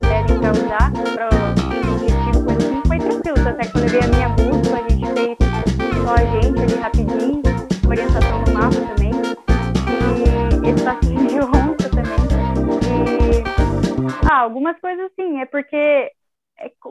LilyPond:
<<
  \new Staff \with { instrumentName = "Tonewheel organ" } { \time 4/4 \key g \dorian \tempo 4 = 117 r1 | r1 | r1 | r1 |
r1 | r1 | <c'' e'' bes'' d'''>1 | }
  \new Staff \with { instrumentName = "Tenor saxophone" } { \time 4/4 \key g \dorian g'16 r16 bes'16 r4 r16 bes'16 r16 g'8 r16 g'8 r16 | r1 | g'16 r16 bes'16 r4 r16 bes'16 r16 g'8 r16 g'8 r16 | r1 |
g'16 r16 bes'16 r4 r16 bes'16 r16 g'8 r16 g'8 r16 | r1 | r4. g'16 r8 g'8 r4 r16 | }
  \new Staff \with { instrumentName = "Clean electric guitar" } { \time 4/4 \key g \dorian <c' f' bes'>8 r16 <c' f' bes'>16 <c' f' bes'>8 r16 <c' f' bes'>16 r8 <c' f' bes'>8 r8 <c' f' c''>8 | <d' e' bes'>8 r16 <d' e' bes'>16 <d' e' bes'>8 r16 <d' e' bes'>16 r8 <d' e' bes'>8 r8 <d' e' c''>8 | <c' f' bes'>8 r16 <c' f' bes'>16 <c' f' bes'>8 r16 <c' f' bes'>16 r8. <c' f' bes'>8 r16 <c' f' c''>8 | <c' f' bes'>8 r16 <c' f' bes'>16 <c' f' bes'>8 r16 <c' f' bes'>16 r8 <c' f' bes'>8 r8 <c' f' c''>8 |
<c' f' bes'>8 r16 <c' f' bes'>16 <c' f' bes'>8 r16 <c' f' bes'>16 r8 <c' f' bes'>8 r8 <c' f' c''>8 | <d' e' bes'>8 r16 <d' e' bes'>16 <d' e' bes'>8 r16 <d' e' bes'>16 r8 <d' e' bes'>8 r8 <d' e' c''>8 | <d' e' bes'>8 r16 <d' e' bes'>16 <d' e' bes'>8 r16 <d' e' bes'>16 r8 <d' e' bes'>8 r8 <d' e' c''>8 | }
  \new Staff \with { instrumentName = "Tonewheel organ" } { \time 4/4 \key g \dorian << { r1 | r2 r8 g'8 e''4 | r1 | r1 |
r1 | r2 r8 bes'16 c''16 <g' c'' e''>16 d''16 <e' c'' d''>16 <d' bes'>16~ | <d' bes'>16 r2. r8. | } \\ { r8 <bes c' f' a'>8. r8 <bes c' f' a'>8 r16 <bes c' f' a'>16 <f' a'>16 r16 <bes c' f' a'>8. | r8 <bes d' e' g'>8. r8 <bes d' e' g'>8 r16 <bes d' e'>16 <e' g'>16 r16 <bes d' ees' e' g'>8. | r8 <bes c' f' a'>8. r8 <bes c' f' c''>8 r16 <bes c' f' a'>16 <f' a'>16 r16 <a bes c' f' a'>8. | r8 <a bes c' f' a'>8. r8 <bes c' f' a'>8 r16 <bes c' f' c''>16 <f' a'>16 r16 <bes c' f' fis' g'>8. |
r8 <bes c' f' a'>8. r8 <bes c' f' a'>8 r16 <bes c' f' a'>16 <f' a'>16 r16 <bes c' f' a'>8. | r8 <bes d' e' g'>8. r8 <bes d' e' g'>8 r16 <bes d' e' g'>16 <e' g'>16 r4 | r8 <bes d' e' g'>8 r16 <bes d' e' g'>8. r8 <bes d' ees' e' g'>8. r8 <bes d' e' g'>16 | } >> }
  \new Staff \with { instrumentName = "Fingered electric bass" } { \clef bass \time 4/4 \key g \dorian g,,8 r16 d,16 r8 c,16 r8. bes,,8 c,16 r16 b,,16 r16 | c,8 r16 d,16 r8 e,16 r8. c,16 r8 d,16 r16 fis,,16 | g,,8 r16 d,16 r8 c,16 r8. bes,,8 c,16 r16 fis,,16 r16 | g,,8 r16 bes,,16 r8 d,16 r8. bes,,16 r8 c,16 r16 fis,,16 |
g,,8 r16 d,16 r8 c,16 r8. bes,,8 c,16 r16 b,,16 r16 | c,8 r16 d,16 r8 e,16 r8. c,16 r8 d,16 r16 b,,16 | c,8. r16 bes,,8 r4 g,,8 r16 c16 r16 b,,16 | }
  \new DrumStaff \with { instrumentName = "Drums" } \drummode { \time 4/4 <hh bd>8 <hh bd>16 sn16 <hh sn>8 <hh bd>16 sn16 hh8 <hh bd sn>8 <hh sn>8 hho16 sn16 | <hh bd>8 <hh bd>16 sn16 <hh sn>8 <hh bd>16 sn16 hh16 hh16 <hh bd sn>8 sn16 sn16 sn16 sn16 | <hh bd>8 <hh bd>16 sn16 <hh sn>8 <hh bd>16 sn16 hh8 <hh bd sn>16 hh16 <hh sn>8 hho16 sn16 | <hh bd>8 <hh bd>16 sn16 <hh sn>8 <hh bd>16 sn16 hh8 <hh bd sn>16 hh16 <hh sn>16 bd16 hho16 <bd sn>16 |
<hh bd>8 <hh bd>16 sn16 <hh sn>8 <hh bd>16 sn16 hh8 <hh bd sn>16 hh16 <hh sn>8 hho16 sn16 | <hh bd>8 <hh bd>16 sn16 <hh sn>8 <hh bd>16 sn16 hh16 hh16 <hh bd sn>8 <hh sn>16 bd16 hho16 <bd sn>16 | <hh bd>8 hh16 sn16 <hh sn>8 hh16 <bd sn>16 <hh bd>8 <hho bd sn>8 <hh sn>8 hh16 <bd sn>16 | }
>>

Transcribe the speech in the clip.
pedem para usar, para objetivo, coisa assim, foi tranquilo. Até que eu levei a minha bússola, a gente fez só a gente ali rapidinho, orientação do mapa também, e esse passinho de onça também. E, ah, algumas coisas assim, é porque é,